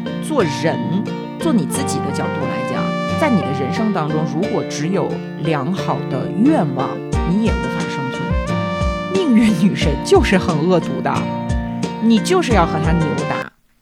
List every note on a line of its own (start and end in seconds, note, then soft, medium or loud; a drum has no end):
0.00 0.39 D3 medium
0.06 0.39 F3 soft
0.06 0.40 A#3 soft
0.06 0.40 D4 soft
0.06 0.40 A#4 soft
0.06 0.22 C5 medium
0.39 1.07 A#2 medium
0.39 1.74 D3 medium
0.39 1.05 F3 medium
0.39 1.07 A#3 medium
0.39 1.08 D4 medium
0.39 1.09 A#4 medium
0.39 0.72 D5 medium
0.73 0.89 D5 medium
1.06 1.40 F3 medium
1.06 1.41 A#3 medium
1.06 1.40 D4 medium
1.06 1.23 A#4 medium
1.06 1.38 A#4 medium
1.40 1.74 F3 soft
1.40 1.74 A#3 soft
1.40 1.74 D4 soft
1.40 1.74 A#4 medium
1.40 1.57 C5 medium
1.69 1.77 A4 medium
1.74 2.42 G2 medium
1.74 3.08 D3 medium
1.74 2.41 F3 medium
1.74 2.41 A#3 medium
1.74 2.43 D4 medium
1.74 2.10 G4 medium
1.74 2.43 G4 medium
1.74 1.91 A#4 medium
2.09 2.43 A#4 medium
2.25 2.41 C5 medium
2.41 2.75 F3 medium
2.41 2.75 A#3 medium
2.41 2.74 D4 medium
2.41 2.73 G4 medium
2.41 2.76 C5 medium
2.74 3.08 F3 soft
2.74 3.08 A#3 soft
2.74 3.09 D4 soft
2.74 3.09 G4 soft
2.74 3.43 D5 loud
2.74 3.08 D5 medium
3.08 3.76 G2 medium
3.08 4.42 D3 medium
3.08 3.75 F3 medium
3.08 3.75 A#3 medium
3.08 3.77 D4 medium
3.08 3.77 G4 medium
3.42 4.10 G4 medium
3.42 3.75 D5 medium
3.75 4.10 F3 soft
3.75 4.09 A#3 soft
3.75 4.08 D4 medium
3.75 4.07 G4 medium
3.75 3.93 A#4 medium
4.08 4.42 F3 soft
4.08 4.44 A#3 soft
4.08 4.43 D4 soft
4.08 4.43 G4 medium
4.08 4.26 C5 medium
4.43 5.77 D3 medium
4.43 5.09 F3 medium
4.43 5.10 D4 medium
4.43 5.12 F4 medium
4.43 5.12 A4 medium
4.43 4.75 D5 medium
4.94 5.26 A4 medium
5.10 5.44 F3 medium
5.10 5.45 D4 medium
5.10 5.44 F4 medium
5.10 5.43 A4 medium
5.44 5.77 D4 soft
5.44 5.78 F4 soft
5.44 5.78 A4 soft
5.44 5.61 C5 medium
5.77 7.14 D3 medium
5.77 6.45 F3 medium
5.77 6.46 D4 medium
5.77 6.47 F4 medium
5.77 6.46 A4 medium
5.77 6.10 D5 medium
6.12 6.28 D5 medium
6.45 6.79 F3 medium
6.45 6.80 D4 medium
6.45 6.79 F4 medium
6.45 6.62 A4 medium
6.45 6.78 A4 medium
6.79 7.14 D4 soft
6.79 7.14 F4 soft
6.79 7.13 A4 soft
6.79 6.95 C5 medium
7.13 7.81 G2 medium
7.13 8.48 D3 medium
7.13 7.79 F3 medium
7.13 7.81 A#3 medium
7.13 7.82 D4 medium
7.13 7.29 G4 medium
7.13 7.29 A#4 medium
7.13 7.82 A#4 medium
7.13 kick loud
7.13 shaker medium
7.45 8.32 A#4 medium
7.45 kick medium
7.45 shaker soft
7.63 7.80 C5 medium
7.63 shaker soft
7.79 8.13 F3 medium
7.79 8.14 A#3 soft
7.79 8.14 D4 medium
7.79 8.12 A#4 medium
7.79 snare loud
7.79 shaker medium
8.13 8.48 F3 soft
8.13 8.48 A#3 soft
8.13 8.48 D4 soft
8.13 8.47 A#4 soft
8.13 8.46 D5 medium
8.13 shaker soft
8.30 8.48 C5 medium
8.30 kick medium
8.46 9.15 G2 medium
8.46 9.81 D3 medium
8.46 9.15 F3 medium
8.46 9.16 A#3 medium
8.46 9.17 D4 medium
8.46 9.18 A#4 medium
8.46 9.48 D5 medium
8.46 shaker medium
8.81 9.13 D5 medium
8.81 kick medium
8.81 snare soft
8.81 shaker soft
9.15 9.49 F3 medium
9.15 9.49 A#3 medium
9.15 9.48 D4 medium
9.15 9.31 A#4 medium
9.15 9.46 A#4 medium
9.15 snare loud
9.15 shaker medium
9.48 9.81 F3 soft
9.48 9.81 A#3 soft
9.48 9.82 D4 soft
9.48 9.82 A#4 medium
9.48 9.64 C5 medium
9.48 shaker soft
9.81 10.49 A#2 medium
9.81 11.15 D3 medium
9.81 10.48 F3 medium
9.81 10.50 A#3 medium
9.81 10.51 D4 medium
9.81 10.51 A#4 medium
9.81 10.14 D5 medium
9.81 kick loud
9.81 shaker medium
10.15 kick medium
10.15 shaker soft
10.32 10.64 A#4 medium
10.32 shaker soft
10.48 10.83 F3 medium
10.48 10.82 A#3 medium
10.48 10.82 D4 medium
10.48 10.80 A#4 medium
10.48 snare medium
10.48 shaker medium
10.81 11.15 F3 soft
10.81 11.15 A#3 soft
10.81 11.16 D4 soft
10.81 11.16 A#4 soft
10.81 10.99 C5 medium
10.81 shaker soft
11.15 11.83 A#2 medium
11.15 12.49 D3 medium
11.15 11.82 F3 medium
11.15 11.84 A#3 medium
11.15 11.85 D4 medium
11.15 11.85 A#4 medium
11.15 11.48 D5 medium
11.15 shaker medium
11.49 11.66 D5 medium
11.49 kick medium
11.49 snare soft
11.49 shaker soft
11.83 12.17 F3 medium
11.83 12.17 A#3 medium
11.83 12.16 D4 medium
11.83 12.00 A#4 medium
11.83 12.15 A#4 medium
11.83 snare loud
11.83 shaker medium
12.16 12.49 F3 soft
12.16 12.50 A#3 medium
12.16 12.50 D4 medium
12.16 12.50 A#4 medium
12.16 12.33 C5 medium
12.16 shaker soft
12.50 13.18 G2 medium
12.50 13.42 D3 medium
12.50 13.17 F3 medium
12.50 13.17 A#3 medium
12.50 13.19 D4 medium
12.50 13.19 G4 medium
12.50 12.86 G4 medium
12.50 12.67 A#4 medium
12.50 kick loud
12.50 shaker medium
12.84 13.21 A#4 medium
12.84 kick medium
12.84 shaker soft
13.00 13.17 C5 medium
13.00 shaker soft
13.17 13.42 F3 medium
13.17 13.42 A#3 medium
13.17 13.42 D4 medium
13.17 13.42 G4 medium
13.17 13.42 C5 medium
13.17 snare medium
13.17 shaker medium